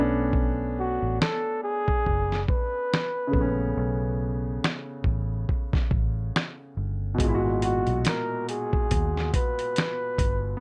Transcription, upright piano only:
Already playing: A3 B3 C#4 B4
0.00 D4
3.27 C#3
3.32 A3
3.36 B3
3.41 C#4
7.14 B2
7.19 G#3
7.24 A#2
7.28 E4
7.35 F#4
10.57 B3

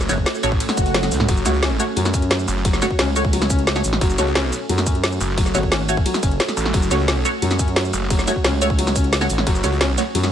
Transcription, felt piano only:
1.29 F#3
1.46 F#4
1.63 C#4
1.97 F#3
2.14 C#4
2.65 F#3
2.82 F#4
2.99 C#4
3.33 F#3
3.50 C#4
4.01 F#3
4.18 F#4
4.35 C#4
4.69 F#3
4.86 C#4
5.38 F#3
5.55 F#4
5.72 C#4
6.06 F#3
6.23 C#4
6.74 F#3
6.91 F#4
7.08 C#4
7.42 F#3
7.59 C#4
8.10 F#3
8.28 F#4
8.45 C#4
8.79 F#3
8.96 C#4
9.47 F#3
9.64 F#4
9.81 C#4
10.15 F#3

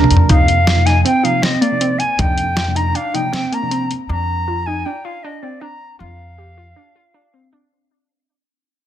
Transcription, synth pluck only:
Already playing: D4
0.30 D#4
0.67 F4
0.86 D#4
1.05 C4
1.23 D#4
1.42 C4
1.61 A#3
1.81 C4
2.19 D#4
2.56 F4
2.75 D#4
2.95 D4
3.14 D#4
3.33 C4
3.52 A#3
3.71 C4
4.09 D4
4.48 F4
4.67 D#4
4.86 D4
5.05 F4
5.24 D4
5.43 C4
5.61 D4
5.99 F4
6.38 G4
6.58 F4
6.76 D4
6.95 F4
7.14 D4
7.34 C4
7.53 D4

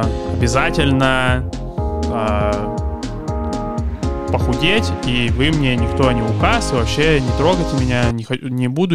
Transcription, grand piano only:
0.03 C4 F4 G#4
0.40 C4 F4 G#4
1.78 A#3 D#4 G#4
2.40 A#3 D#4 G#4
3.28 A#3 D#4 G#4
4.03 C#4 F4 G#4
4.40 C#4 F4 G#4
5.78 C#4 F4 G#4
6.03 C4 D#4 G#4
6.40 C4 D#4 G#4
7.28 C4 D#4 G#4
8.03 C4 F4 G#4

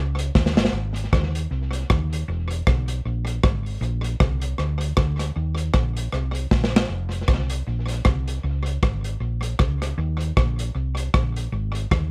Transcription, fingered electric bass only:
Already playing: C#2
0.35 D#2
0.56 G1
0.73 G#1
1.13 D#2
1.51 C2
1.90 D#2
2.28 E1
2.67 B1
3.05 A#1
3.44 G#1
3.81 A#1
4.20 C2
4.59 D2
4.97 D2
5.36 D#2
5.74 A#1
6.13 C2
6.51 A#1
6.89 F1
7.28 C2
7.67 A#1
8.06 C2
8.44 C#2
8.83 G#1
9.20 A#1
9.60 C#2
9.98 D#2
10.37 A#1
10.75 C2
11.14 A#1
11.52 G#1
11.91 D#2

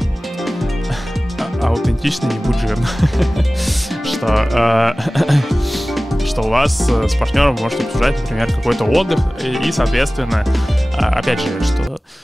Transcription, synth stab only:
0.38 D4 F4 G4
0.61 D4 F4 G4
1.53 D4 F4 G4
1.76 D4 F4 G4
2.21 A3 E4 G4
2.44 A3 E4 G4
3.13 A3 E4 G4
4.05 C4 D4 A4
4.28 C4 D4 A4
5.19 C4 D4 A4
5.42 C4 D4 A4
5.51 D4 F4 G4
5.88 D4 F4 G4
6.11 D4 F4 G4
6.80 D4 F4 G4
7.71 D4 F4 G4
7.94 D4 F4 G4
8.86 D4 F4 G4
9.09 D4 F4 G4
9.54 A3 E4 G4
9.77 A3 E4 G4
10.46 A3 E4 G4
11.37 C4 D4 A4
11.60 C4 D4 A4

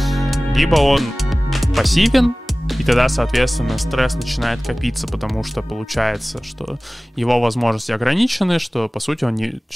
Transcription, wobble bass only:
Already playing: F#1
0.33 F#1
0.78 F1
1.19 F#1
1.63 F#2
1.84 G#1
2.49 G#1
3.78 G#1
5.08 G#1
5.29 G#1
5.94 G#1
7.24 F#1

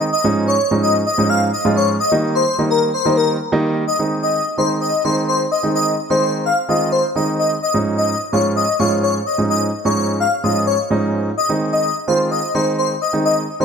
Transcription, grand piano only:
0.24 G#2 F3 G#3 C#4 D#4
0.71 G#2 F3 G#3 C#4 D#4
1.18 G#2 F3 G#3 C#4 D#4
1.65 G#2 F3 G#3 C#4 F4
2.12 D#3 G3 A#3 D#4
2.58 D#3 G3 A#3 D#4
3.05 D#3 G3 A#3 D#4
3.52 D#3 G3 A#3 D#4
3.99 D#3 G#3 C4 D#4
4.58 D#3 G#3 C4 D#4
5.04 D#3 G#3 C4 D#4
5.63 D#3 G#3 C4 D#4
6.10 D#3 G#3 C4 D#4
6.69 D#3 G#3 C4 F4
7.15 D#3 G#3 C4 D#4
7.74 G#2 F3 G#3 C#4 D#4
8.33 G#2 F3 G#3 C#4 F4
8.79 G#2 F3 G#3 C#4 F4
9.38 G#2 F3 G#3 C#4 D#4
9.85 G#2 F3 G#3 C#4 D#4
10.44 G#2 F3 G#3 C#4 F4
10.90 G#2 F3 G#3 C#4 D#4
11.49 D#3 G#3 C4 D#4
12.08 D#3 G#3 C4 F4
12.54 D#3 G#3 C4 D#4
13.13 D#3 G#3 C4 D#4
13.60 D#3 G#3 C4 D#4

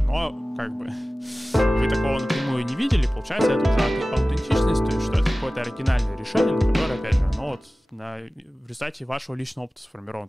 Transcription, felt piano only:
Already playing: B2 G#3 D4
1.54 A3 E4 G4
1.59 C5
3.39 A3 E4 G4
3.44 B4
4.51 A3 E4 G4
4.56 B4
6.35 A3 E4 G4
6.40 B4

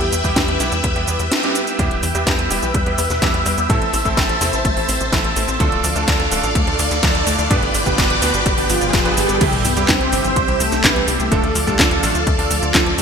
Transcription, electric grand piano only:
Already playing: G3 B3 E4 G4
0.24 G3 B3 E4 G4
0.60 G3 B3 E4 G4
0.96 G3 B3 E4 G4
1.08 G3 B3 E4 G4
1.43 G3 B3 E4 G4
1.79 G3 B3 E4 G4
2.15 G3 B3 E4 G4
2.51 G3 B3 E4 G4
2.86 G3 B3 E4 G4
3.22 G3 B3 E4 G4
3.70 A3 C4 E4 A4
4.05 A3 C4 E4 A4
4.41 A3 C4 E4 A4
4.77 A3 C4 E4 A4
5.13 A3 C4 E4 A4
5.60 A3 D4 F4 A4
5.96 A3 D4 F4 A4
6.32 A3 D4 F4 A4
6.67 A3 D4 F4 A4
7.03 A3 D4 F4 A4
7.51 B3 D4 G4 B4
7.86 B3 D4 G4 B4
8.22 B3 D4 G4 B4
8.58 B3 D4 G4 B4
8.70 B3 D4 G4 B4
9.05 B3 D4 G4 B4
9.41 G3 C4 E4 G4
9.77 G3 C4 E4 G4
10.12 G3 C4 E4 G4
10.48 G3 C4 E4 G4
10.84 G3 E4 G4
11.31 A3 D4 F4 A4
11.67 A3 D4 F4 A4
12.03 A3 D4 F4 A4
12.39 A3 D4 F4 A4
12.74 A3 D4 F4 A4

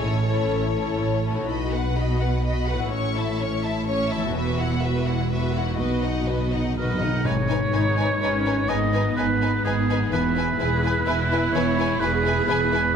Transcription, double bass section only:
0.01 A1
0.49 A1
0.98 A1
1.47 B1
2.91 A1
4.35 E1
5.78 B1
7.25 G#1
7.73 G#1
8.20 G#1
8.68 G#1
9.15 G#1
9.63 G#1
10.10 E1
10.59 E1
11.05 E1
11.53 E1
12.00 E1
12.47 E1

